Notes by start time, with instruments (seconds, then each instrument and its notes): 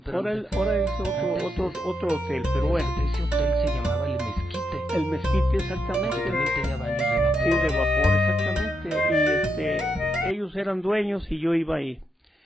0.52 upright bass A#1, cuban tres D4
0.87 cuban tres F4
1.04 upright bass A#2, cuban tres D4
1.40 cuban tres F4
1.57 upright bass F2
1.75 cuban tres C5
2.09 cuban tres A#4
2.44 upright bass C2, cuban tres C5
2.79 upright bass C2, cuban tres F4
2.97 upright bass A#1
3.14 cuban tres A4
3.32 cuban tres D4
3.67 cuban tres F4
3.84 upright bass F2, cuban tres D4
4.19 cuban tres F4
4.36 upright bass F2
4.54 cuban tres C5
4.89 cuban tres A#4
5.24 upright bass C2, cuban tres C5
5.59 upright bass C2, cuban tres F4
5.76 upright bass A#1
5.94 cuban tres D5
6.11 cuban tres F4, flute A#4
6.31 flute C5
6.46 cuban tres A#4
6.63 upright bass D2, cuban tres F5
6.84 flute D5
6.99 cuban tres D5, flute F5
7.16 upright bass C2, flute D5
7.34 cuban tres D#5, flute D#5
7.51 cuban tres C5
7.69 cuban tres G4, flute D#5
8.04 upright bass G2, cuban tres C5
8.39 cuban tres G4
8.56 upright bass D#2, cuban tres D#4
8.91 cuban tres D#4, flute C5
9.11 flute D5
9.26 cuban tres F#4
9.43 upright bass A#1, cuban tres D#5
9.63 flute D#5
9.79 cuban tres A#4, flute F#5
9.95 upright bass F1, flute D#5
10.14 cuban tres F5, flute F5
10.21 flute F#5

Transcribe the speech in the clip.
pero ahora, es otro otro otro hotel, pero bueno. Ese hotel se llamaba el Mezquite. El Mezquite, exactamente. Y que también tenía baños de vapor. Sí, de vapor, exactamente. Y este, ellos eran dueños y yo iba ahí.